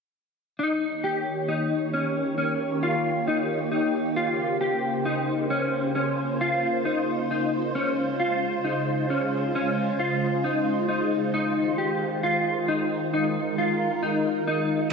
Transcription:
0.59 D#3 A#3 D#4 G4 C#5
1.04 G4
1.48 D#4
1.93 C#4
2.38 C#4
2.83 F4
3.28 D#4
3.72 D#4
4.16 C#3 F4 C5
4.61 G4
5.05 D#4
5.50 C#4
5.95 C#4 F4
6.41 F4
6.85 D#4
7.31 D#4
7.75 C#3 G#3 C#4
8.20 F4
8.64 D#4
9.10 C#4
9.55 C#4
9.99 F4
10.44 D#4
10.88 D#4
11.34 D#3 D#4
11.78 G4
12.23 F4
12.68 D#4
13.13 D#4 A#4
13.58 F4
14.03 D#4
14.47 D#4

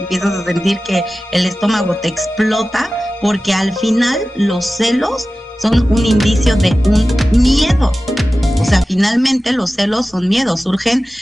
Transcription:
Already playing: A#4 C#5 F5 D#6
0.21 D#5
0.56 F5
0.95 F5
1.79 C#5
2.18 D#5
2.53 F5
2.91 F5
3.76 C5
4.14 C#5
4.50 C5
4.88 A#4
5.73 A#1 A#3 C4 C#4 D#4 G#4 A#4, kick, impact
5.97 F5, open hi-hat
6.11 A#3 C4 C#4 D#4 G#4 C5, closed hi-hat
6.21 kick, clap
6.36 A#3 C4 C#4 D#4 G#4, closed hi-hat
6.43 G#1 D#5 C6, cross-stick, open hi-hat
6.60 A#2, closed hi-hat
6.71 kick
6.85 D#5, closed hi-hat
6.95 A#1, open hi-hat
7.09 A#3 C4 C#4 D#4 A#4, cross-stick, closed hi-hat
7.20 kick, clap
7.34 F1, closed hi-hat
7.45 A#3 C4 C#4 D#4 G#4, open hi-hat
7.59 closed hi-hat
7.69 A#1 C#5, kick
7.94 open hi-hat
8.08 A#3 C4 C#4 D#4 G#4 D#5, closed hi-hat
8.18 kick, clap
8.32 A#3 C4 C#4 D#4 G#4, closed hi-hat
8.43 G#1 F5, open hi-hat
8.57 A#2, closed hi-hat
8.68 kick

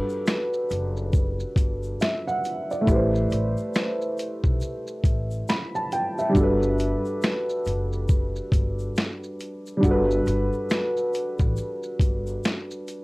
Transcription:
Already playing: G3 D4 F#4 A4 B4
0.09 shaker
0.26 finger snap, snare, shaker
0.53 shaker
0.70 F#1, closed hi-hat, shaker
0.71 shaker
0.97 shaker
1.13 kick, shaker
1.40 shaker
1.56 G1, kick, closed hi-hat, shaker
1.83 shaker
2.00 E5, finger snap, shaker
2.02 snare, shaker
2.27 F#5, shaker
2.44 closed hi-hat, shaker
2.70 D5, shaker
2.81 A3 E4
2.87 A1 G4, kick, shaker
2.91 B4 C5
3.15 shaker
3.30 A1, closed hi-hat, shaker
3.32 shaker
3.57 shaker
3.74 shaker
3.75 finger snap, snare, shaker
4.01 shaker
4.17 closed hi-hat, shaker
4.19 shaker
4.44 B1, kick, shaker
4.60 shaker
4.87 shaker
5.04 A1, kick, closed hi-hat, shaker
5.31 shaker
5.48 B5, finger snap, shaker
5.50 snare, shaker
5.75 A5, shaker
5.92 G5, closed hi-hat, shaker
6.18 E5, shaker
6.29 G3 D4
6.35 G1 F#4, kick, shaker
6.40 A4 B4
6.63 shaker
6.78 closed hi-hat, shaker
6.80 shaker
7.05 shaker
7.22 shaker
7.23 finger snap, snare, shaker
7.49 shaker
7.65 F#1, closed hi-hat, shaker
7.68 shaker
7.93 shaker
8.08 kick, shaker
8.35 shaker
8.52 G1, kick, closed hi-hat, shaker
8.79 shaker
8.96 finger snap, shaker
8.98 snare, shaker
9.23 shaker
9.40 closed hi-hat, shaker
9.66 shaker
9.77 G3 D4
9.83 G1 F#4, kick, shaker
9.87 A4 B4
10.11 shaker
10.26 G1, closed hi-hat, shaker
10.28 shaker
10.53 shaker
10.70 finger snap, snare, shaker
10.97 shaker
11.13 closed hi-hat, shaker
11.15 shaker
11.39 A1, kick, shaker
11.40 shaker
11.56 shaker
11.83 shaker
11.99 G1, kick, closed hi-hat, shaker
12.27 shaker
12.44 finger snap, shaker
12.45 snare, shaker
12.71 shaker
12.87 closed hi-hat, shaker

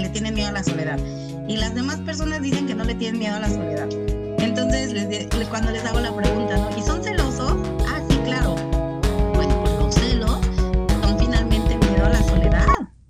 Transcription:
Already playing: C#2 C#3
0.05 G#3 C#4 E4 G#4, closed hi-hat
0.20 C#4 E4 G#4
0.35 B4, kick, closed hi-hat
0.52 C#4 E4 G#4
0.67 C#3 G#3 C#4 E4 G#4, snare, closed hi-hat
0.98 G#3 C#4 E4 G#4, kick, closed hi-hat
1.13 C#4 E4 G#4
1.29 E3, closed hi-hat
1.45 C#4 E4 G#4
1.59 F#2 F#3 C#4 F#4 A#4, kick, closed hi-hat
1.91 F#3 C#4 F#4 A#4, closed hi-hat
2.07 C#4 F#4 A#4
2.22 A#4, kick, closed hi-hat
2.38 C#4 F#4 A#4
2.52 F#3 C#4 F#4 A#4, snare, closed hi-hat
2.84 F#3 C#4 F#4 A#4, kick, closed hi-hat
3.00 C#4 F#4 A#4
3.14 A#4, closed hi-hat
3.31 C#4 F#4 A#4
3.46 G#2 E3 G#3 B3 E4 G#4, kick, closed hi-hat
3.77 G#3 B3 E4 G#4, closed hi-hat
3.93 G#3 B3 E4 G#4
4.08 G#4, kick, closed hi-hat
4.23 G#3 B3 E4 G#4
4.38 G#2 E3 G#3 B3 E4 G#4, snare, closed hi-hat
4.70 G#3 B3 E4 G#4, kick, closed hi-hat
4.86 G#3 B3 E4 G#4
5.01 B4, closed hi-hat
5.16 G#3 B3 E4 G#4
5.31 G#2 D#3 G#3 B3 D#4 G#4, kick, clap, closed hi-hat, tambourine
5.48 clap
5.63 G#3 B3 D#4 F#4 G#4, kick, closed hi-hat
5.79 G#3 B3 D#4 G#4, clap, tambourine
5.94 G#3 G#4, kick, closed hi-hat, tambourine
6.10 G#3 B3 D#4 G#4
6.24 G#2 D#3 G#3 B3 D#4 G#4 B4, kick, snare, clap, closed hi-hat
6.55 G#3 B3 D#4 G#4, kick, closed hi-hat, tambourine
6.71 G#3 B3 D#4 G#4, clap, tambourine
6.87 F#3 G#4, kick, clap, closed hi-hat, tambourine
7.02 G#3 B3 D#4 G#4
7.17 C#2 C#3 E3 G#3 C#4 E4 G#4, kick, clap, closed hi-hat, tambourine
7.34 clap
7.49 G#3 C#4 E4 F#4 G#4, kick, closed hi-hat
7.64 C#4 E4 G#4, clap, tambourine
7.79 G#4, kick, closed hi-hat, tambourine
7.95 C#4 E4 G#4
8.09 C#3 G#3 C#4 E4 G#4 A#4, kick, snare, clap, closed hi-hat
8.41 G#3 C#4 E4 G#4, kick, closed hi-hat, tambourine
8.56 C#4 E4 G#4, clap
8.72 G#4, kick, clap, closed hi-hat, tambourine
8.88 C#4 E4 G#4
9.03 F#2 F#3 G#3 C#4 F#4 G#4 A#4, kick, clap, closed hi-hat, tambourine
9.19 kick, clap
9.34 F#3 C#4 F#4 A#4, kick, closed hi-hat
9.50 C#4 F#4 A#4, kick, clap, tambourine
9.65 G#4, kick, closed hi-hat, tambourine
9.80 C#4 F#4 A#4, kick
9.96 F#3 C#4 F#4 A#4, kick, snare, clap, closed hi-hat
10.12 kick
10.27 F#3 C#4 F#4 A#4, kick, closed hi-hat, tambourine
10.43 C#4 F#4 A#4, kick, clap, tambourine
10.58 F#3 F#4, kick, clap, closed hi-hat, tambourine
10.73 C#4 F#4 A#4, kick
10.89 G#2 E3 G#3 B3 E4 G#4 B4, kick, clap, tambourine
11.04 kick
11.19 G#3 B3 E4 F#4 B4, kick
11.34 G#3 B3 E4 B4, kick, clap
11.51 G#4, kick, clap, tambourine
11.66 G#3 B3 E4 B4, kick
11.82 G#2 E3 G#3 B3 E4 B4, kick, snare, clap, tambourine
11.97 kick, tambourine
12.05 kick
12.13 G#3 B3 E4 B4, kick, clap, tambourine
12.21 kick
12.28 G#3 B3 E4 B4, kick, clap
12.36 kick
12.44 G#3 G#4, kick
12.52 kick
12.59 G#3 B3 E4 B4, kick, clap, tambourine
12.67 C#6, kick

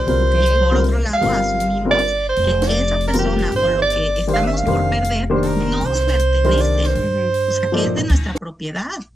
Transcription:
Already playing: C5
0.07 C2 D3 G3 C4 F4 A#4, open hi-hat
0.46 closed hi-hat
0.71 D3 G3 C4 F4 A#4
0.84 open hi-hat
1.09 F5, muted upright bass stroke
1.21 G1 D3 G3 C4 F4 A#4, open hi-hat
1.60 closed hi-hat
1.85 D3 G3 C4 F4 A#4
1.91 D5
1.99 open hi-hat
2.29 C5
2.36 F1, open hi-hat
2.62 snare, ride
2.67 D5
3.01 open hi-hat
3.07 A#4
3.13 D3 G3 C4 F4 A#4, closed hi-hat
3.18 G4
3.39 open hi-hat
3.52 G1 C5, open hi-hat
3.82 D5
3.90 closed hi-hat
4.16 open hi-hat
4.27 D#3 A3 D4 G4 C5, open hi-hat
4.33 F5
4.47 E5
4.58 F5
4.66 F1 D#3 A3 D4 G4 C5, open hi-hat
5.04 closed hi-hat
5.30 D#3 A#3 D4 G4 C5
5.42 A4, open hi-hat
5.47 A#4
5.81 C2, open hi-hat
5.85 C5
5.94 snare
6.07 snare
6.19 closed hi-hat
6.44 D#3 A3 D4 G4 C5, open hi-hat
6.57 D5, open hi-hat
6.83 C5, snare
6.95 G2, open hi-hat
7.34 open hi-hat
7.72 F3 A#3 D#4 A4 D5
7.85 floor tom
7.97 floor tom
8.09 D2, kick, crash
8.35 snare

